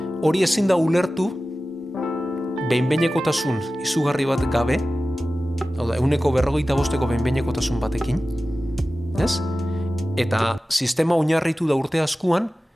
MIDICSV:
0, 0, Header, 1, 5, 480
1, 0, Start_track
1, 0, Tempo, 800000
1, 1189, Time_signature, 6, 3, 24, 8
1, 6347, End_track
2, 0, Start_track
2, 0, Title_t, "Clean electric guitar"
2, 0, Program_c, 0, 27
2, 1546, Note_on_c, 0, 69, 62
2, 1775, Note_off_c, 0, 69, 0
2, 1788, Note_on_c, 0, 74, 68
2, 1902, Note_off_c, 0, 74, 0
2, 1907, Note_on_c, 0, 72, 74
2, 2022, Note_off_c, 0, 72, 0
2, 2025, Note_on_c, 0, 69, 72
2, 2603, Note_off_c, 0, 69, 0
2, 6347, End_track
3, 0, Start_track
3, 0, Title_t, "Tine electric piano"
3, 0, Program_c, 1, 4
3, 0, Control_c, 1, 64, 127
3, 0, Note_on_c, 1, 55, 60
3, 0, Note_on_c, 1, 60, 62
3, 0, Note_on_c, 1, 64, 59
3, 0, Note_on_c, 1, 65, 60
3, 0, Note_on_c, 1, 69, 80
3, 1154, Note_off_c, 1, 55, 0
3, 1160, Note_off_c, 1, 60, 0
3, 1167, Note_off_c, 1, 64, 0
3, 1168, Note_on_c, 1, 55, 63
3, 1173, Note_off_c, 1, 65, 0
3, 1179, Note_off_c, 1, 69, 0
3, 1179, Note_on_c, 1, 60, 61
3, 1192, Note_on_c, 1, 64, 61
3, 1204, Note_on_c, 1, 65, 53
3, 1217, Note_on_c, 1, 69, 75
3, 2594, Note_off_c, 1, 55, 0
3, 2600, Note_off_c, 1, 60, 0
3, 2601, Note_off_c, 1, 65, 0
3, 2607, Note_off_c, 1, 64, 0
3, 2608, Note_on_c, 1, 65, 67
3, 2619, Note_off_c, 1, 69, 0
3, 2621, Note_on_c, 1, 60, 60
3, 2633, Note_on_c, 1, 62, 54
3, 2636, Control_c, 1, 64, 0
3, 2647, Note_on_c, 1, 64, 58
3, 2659, Note_on_c, 1, 69, 75
3, 2754, Control_c, 1, 64, 127
3, 4035, Note_off_c, 1, 65, 0
3, 4041, Note_off_c, 1, 60, 0
3, 4047, Note_off_c, 1, 62, 0
3, 4047, Note_on_c, 1, 65, 68
3, 4054, Note_off_c, 1, 64, 0
3, 4059, Note_on_c, 1, 60, 56
3, 4060, Note_off_c, 1, 69, 0
3, 4071, Note_on_c, 1, 62, 62
3, 4085, Note_on_c, 1, 64, 64
3, 4097, Note_on_c, 1, 69, 69
3, 5474, Note_off_c, 1, 65, 0
3, 5480, Note_off_c, 1, 60, 0
3, 5486, Note_off_c, 1, 62, 0
3, 5488, Note_on_c, 1, 55, 66
3, 5493, Note_off_c, 1, 64, 0
3, 5499, Note_off_c, 1, 69, 0
3, 5501, Note_on_c, 1, 60, 55
3, 5514, Note_on_c, 1, 64, 58
3, 5516, Control_c, 1, 64, 0
3, 5527, Note_on_c, 1, 65, 58
3, 5538, Note_on_c, 1, 69, 75
3, 5632, Control_c, 1, 64, 127
3, 6347, Note_off_c, 1, 55, 0
3, 6347, Note_off_c, 1, 60, 0
3, 6347, Note_off_c, 1, 64, 0
3, 6347, Note_off_c, 1, 65, 0
3, 6347, Note_off_c, 1, 69, 0
3, 6347, End_track
4, 0, Start_track
4, 0, Title_t, "Analog synth bass"
4, 0, Program_c, 2, 38
4, 2634, Note_on_c, 2, 38, 94
4, 3088, Note_off_c, 2, 38, 0
4, 3120, Note_on_c, 2, 40, 91
4, 3811, Note_off_c, 2, 40, 0
4, 3839, Note_on_c, 2, 37, 80
4, 4050, Note_off_c, 2, 37, 0
4, 4073, Note_on_c, 2, 38, 100
4, 4527, Note_off_c, 2, 38, 0
4, 4558, Note_on_c, 2, 33, 80
4, 5280, Note_on_c, 2, 40, 81
4, 5289, Note_off_c, 2, 33, 0
4, 5491, Note_off_c, 2, 40, 0
4, 5515, Note_on_c, 2, 41, 91
4, 6001, Note_on_c, 2, 43, 83
4, 6010, Note_off_c, 2, 41, 0
4, 6347, Note_off_c, 2, 43, 0
4, 6347, End_track
5, 0, Start_track
5, 0, Title_t, "Drums"
5, 2627, Note_on_c, 9, 36, 95
5, 2627, Note_on_c, 9, 42, 71
5, 2687, Note_off_c, 9, 36, 0
5, 2687, Note_off_c, 9, 42, 0
5, 2872, Note_on_c, 9, 42, 52
5, 2932, Note_off_c, 9, 42, 0
5, 3107, Note_on_c, 9, 42, 62
5, 3167, Note_off_c, 9, 42, 0
5, 3349, Note_on_c, 9, 42, 56
5, 3367, Note_on_c, 9, 37, 99
5, 3409, Note_off_c, 9, 42, 0
5, 3427, Note_off_c, 9, 37, 0
5, 3588, Note_on_c, 9, 42, 46
5, 3648, Note_off_c, 9, 42, 0
5, 3826, Note_on_c, 9, 42, 60
5, 3832, Note_on_c, 9, 36, 79
5, 3886, Note_off_c, 9, 42, 0
5, 3892, Note_off_c, 9, 36, 0
5, 4067, Note_on_c, 9, 36, 86
5, 4067, Note_on_c, 9, 42, 68
5, 4127, Note_off_c, 9, 36, 0
5, 4127, Note_off_c, 9, 42, 0
5, 4312, Note_on_c, 9, 42, 48
5, 4372, Note_off_c, 9, 42, 0
5, 4547, Note_on_c, 9, 42, 62
5, 4607, Note_off_c, 9, 42, 0
5, 4789, Note_on_c, 9, 42, 52
5, 4807, Note_on_c, 9, 37, 91
5, 4849, Note_off_c, 9, 42, 0
5, 4867, Note_off_c, 9, 37, 0
5, 5029, Note_on_c, 9, 42, 41
5, 5089, Note_off_c, 9, 42, 0
5, 5267, Note_on_c, 9, 42, 72
5, 5273, Note_on_c, 9, 36, 80
5, 5327, Note_off_c, 9, 42, 0
5, 5333, Note_off_c, 9, 36, 0
5, 5508, Note_on_c, 9, 36, 103
5, 5508, Note_on_c, 9, 42, 69
5, 5568, Note_off_c, 9, 36, 0
5, 5568, Note_off_c, 9, 42, 0
5, 5755, Note_on_c, 9, 42, 44
5, 5815, Note_off_c, 9, 42, 0
5, 5990, Note_on_c, 9, 42, 58
5, 6050, Note_off_c, 9, 42, 0
5, 6231, Note_on_c, 9, 42, 59
5, 6250, Note_on_c, 9, 37, 104
5, 6291, Note_off_c, 9, 42, 0
5, 6310, Note_off_c, 9, 37, 0
5, 6347, End_track
0, 0, End_of_file